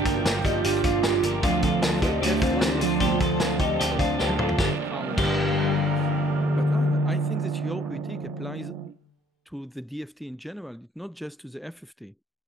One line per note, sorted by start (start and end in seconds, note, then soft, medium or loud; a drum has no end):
0.00 0.27 D4 loud
0.00 4.55 F4 medium
0.00 1.41 A#4 medium
0.00 4.55 D5 medium
0.00 1.41 G5 medium
0.05 0.22 G1 medium
0.05 0.24 F3 soft
0.05 0.25 A#3 soft
0.05 0.25 D4 soft
0.05 0.43 G4 medium
0.05 0.43 A#4 medium
0.05 kick medium
0.05 closed hi-hat medium
0.24 0.41 G1 loud
0.24 0.44 D3 medium
0.24 0.45 F3 medium
0.24 0.44 A#3 medium
0.24 0.42 D4 medium
0.24 snare loud
0.24 closed hi-hat medium
0.43 0.61 G1 medium
0.43 0.63 F3 soft
0.43 0.64 A#3 soft
0.43 0.64 D4 soft
0.43 0.65 D#4 medium
0.43 0.64 G4 medium
0.43 kick medium
0.43 closed hi-hat medium
0.47 1.21 F4 loud
0.63 0.80 G1 medium
0.63 0.84 G2 medium
0.63 0.84 D3 medium
0.63 0.84 F3 medium
0.63 0.84 A#3 medium
0.63 0.82 D4 medium
0.63 0.84 D4 medium
0.63 0.84 G4 medium
0.63 closed hi-hat medium
0.83 1.01 G1 medium
0.83 1.02 F3 soft
0.83 1.03 A#3 soft
0.83 1.03 D4 soft
0.83 1.04 D4 medium
0.83 1.04 F4 medium
0.83 kick medium
0.83 closed hi-hat medium
1.02 1.20 G1 loud
1.02 1.23 D3 medium
1.02 1.23 F3 medium
1.02 1.22 A#3 medium
1.02 1.24 D4 soft
1.02 1.22 D4 medium
1.02 1.24 G4 medium
1.02 snare loud
1.02 closed hi-hat medium
1.23 1.40 G1 loud
1.23 1.42 F3 soft
1.23 1.42 A#3 medium
1.23 1.43 D4 medium
1.23 1.43 G4 medium
1.23 1.44 A#4 medium
1.23 closed hi-hat medium
1.41 1.60 D2 loud
1.41 1.62 D3 medium
1.41 1.62 A3 medium
1.41 1.62 C4 medium
1.41 1.64 D4 medium
1.41 1.60 F4 medium
1.41 1.63 F4 medium
1.41 4.55 C5 medium
1.41 4.55 A5 medium
1.41 kick loud
1.41 closed hi-hat medium
1.46 2.00 F3 medium
1.61 1.79 D2 medium
1.61 1.81 A3 soft
1.61 1.82 C4 soft
1.61 1.82 F4 soft
1.61 2.01 F4 medium
1.61 2.00 A4 medium
1.61 kick medium
1.61 closed hi-hat medium
1.82 1.99 D2 medium
1.82 2.02 D3 medium
1.82 2.02 A3 medium
1.82 2.01 C4 medium
1.82 2.00 F4 medium
1.82 snare loud
1.82 closed hi-hat medium
2.01 2.19 D2 medium
2.01 2.21 A3 soft
2.01 2.21 C4 medium
2.01 2.22 D#4 medium
2.01 2.21 F4 medium
2.01 2.21 G4 medium
2.01 kick medium
2.01 closed hi-hat medium
2.21 2.39 D2 medium
2.21 2.41 D3 medium
2.21 2.42 A3 medium
2.21 2.45 A3 loud
2.21 2.40 C4 medium
2.21 2.41 D4 medium
2.21 2.39 F4 medium
2.21 2.41 G4 medium
2.21 closed hi-hat medium
2.40 2.58 D2 medium
2.40 2.59 A3 soft
2.40 2.60 C4 soft
2.40 2.82 C4 loud
2.40 2.61 D4 medium
2.40 2.61 F4 soft
2.40 2.61 F4 medium
2.40 kick loud
2.40 closed hi-hat medium
2.60 2.78 D2 medium
2.60 2.80 D3 medium
2.60 2.81 A3 medium
2.60 2.80 C4 medium
2.60 2.81 D4 medium
2.60 2.78 F4 medium
2.60 2.81 G4 medium
2.60 snare loud
2.60 closed hi-hat medium
2.79 2.97 D2 loud
2.79 4.16 F3 medium
2.79 2.99 A3 soft
2.79 3.00 C4 soft
2.79 3.01 D4 medium
2.79 3.00 F4 medium
2.79 3.01 F4 medium
2.79 closed hi-hat medium
3.00 3.17 D2 loud
3.00 3.20 D3 medium
3.00 3.21 A3 medium
3.00 3.20 C4 medium
3.00 3.21 D4 medium
3.00 3.18 F4 medium
3.00 3.20 G4 medium
3.00 kick medium
3.00 closed hi-hat medium
3.19 3.37 D2 medium
3.19 3.39 A3 soft
3.19 3.40 C4 soft
3.19 3.40 F4 soft
3.19 3.58 F4 medium
3.19 3.58 A4 medium
3.19 kick medium
3.19 closed hi-hat medium
3.39 3.57 D2 medium
3.39 3.59 D3 medium
3.39 3.60 A3 medium
3.39 3.60 C4 medium
3.39 3.58 F4 medium
3.39 snare loud
3.39 closed hi-hat medium
3.59 3.76 D2 medium
3.59 3.78 A3 soft
3.59 3.78 C4 soft
3.59 3.80 D#4 medium
3.59 3.79 F4 soft
3.59 3.78 G4 medium
3.59 kick medium
3.59 closed hi-hat medium
3.78 3.97 D2 loud
3.78 3.99 D3 medium
3.78 3.99 A3 medium
3.78 3.99 C4 medium
3.78 3.99 D4 medium
3.78 3.97 F4 medium
3.78 3.99 G4 medium
3.78 closed hi-hat loud
3.98 4.16 D2 medium
3.98 4.18 A3 soft
3.98 4.18 C4 medium
3.98 4.18 D4 medium
3.98 4.19 F4 medium
3.98 kick medium
3.98 closed hi-hat medium
4.17 4.36 D2 medium
4.17 4.38 D3 medium
4.17 4.39 A3 medium
4.17 4.39 C4 medium
4.17 4.39 D4 medium
4.17 4.37 F4 medium
4.17 4.38 G4 medium
4.17 snare medium
4.29 high tom medium
4.38 4.56 D2 loud
4.38 4.60 A3 soft
4.38 4.59 C4 soft
4.38 4.58 F4 medium
4.38 4.59 F4 medium
4.38 4.58 A4 medium
4.38 mid tom medium
4.49 floor tom medium
4.55 4.70 G1 medium
4.55 5.14 G2 medium
4.55 4.70 D3 loud
4.55 5.17 D3 medium
4.55 8.19 G3 medium
4.55 8.20 G4 medium
4.55 4.70 G4 medium
4.55 8.20 A#4 medium
4.55 8.20 F5 medium
4.55 kick medium
4.55 snare medium
4.61 5.18 F3 medium
4.61 5.23 A#3 medium
4.66 5.25 D4 medium
5.15 8.80 G1 medium
5.15 8.81 G2 medium
5.15 8.49 D3 loud
5.15 8.84 D3 medium
5.15 5.73 G4 medium
5.15 kick medium
5.15 crash medium
5.20 8.86 F3 medium
5.20 8.89 A#3 medium
5.25 8.91 D4 medium